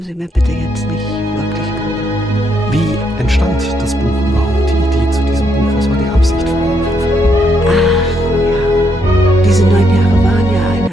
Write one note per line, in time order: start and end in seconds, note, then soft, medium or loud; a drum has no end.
0.36 3.23 G#1 soft
0.36 3.23 G#2 soft
0.36 1.05 B3 medium
0.36 3.23 G#4 soft
0.36 3.23 D#5 soft
0.36 3.22 G#5 soft
0.36 taiko soft
1.08 1.57 D#4 soft
1.08 2.50 B4 soft
1.53 1.79 E4 soft
1.78 2.28 D#4 medium
2.28 2.53 B3 soft
2.51 3.25 G#3 medium
2.51 2.77 D#5 soft
2.76 3.01 C#5 soft
3.00 3.25 B4 soft
3.24 6.12 C#2 soft
3.24 3.96 C#4 medium
3.24 6.12 G#4 soft
3.24 3.97 A#4 soft
3.24 6.12 E5 soft
3.24 6.11 G#5 soft
3.24 taiko soft
3.97 4.47 E4 medium
3.97 5.40 G#4 soft
4.35 taiko soft
4.45 4.70 F#4 medium
4.68 5.18 E4 medium
5.15 5.41 C#4 medium
5.41 6.15 G#3 medium
5.41 5.68 C#5 soft
5.68 5.92 B4 soft
5.90 6.15 A#4 soft
6.15 9.01 E1 soft
6.15 9.01 E2 soft
6.15 6.87 E4 medium
6.15 6.39 G#4 soft
6.15 9.01 G#4 soft
6.15 9.01 E5 soft
6.15 9.01 G#5 soft
6.15 taiko soft
6.39 6.64 B4 soft
6.62 6.88 C#5 soft
6.86 7.59 G#4 medium
6.86 7.11 B4 medium
7.11 7.36 C#5 medium
7.25 taiko soft
7.36 7.60 D#5 medium
7.58 8.31 A#4 medium
7.58 7.83 C#5 medium
7.83 8.08 B4 medium
8.09 8.33 G#4 soft
8.30 8.86 G#4 medium
8.30 9.04 B4 medium
9.03 10.88 F#1 medium
9.03 10.88 F#2 medium
9.03 9.75 F#4 medium
9.03 10.88 A#4 medium
9.03 10.88 C#5 soft
9.03 9.29 D#5 medium
9.03 10.88 F#5 soft
9.03 taiko soft
9.28 9.53 C#5 medium
9.52 9.77 B4 medium
9.76 10.46 A#3 medium
9.76 10.01 A#4 soft
10.00 10.25 F#4 soft
10.13 taiko soft
10.25 10.49 A#4 soft
10.48 10.88 A#3 medium
10.48 10.88 C#5 soft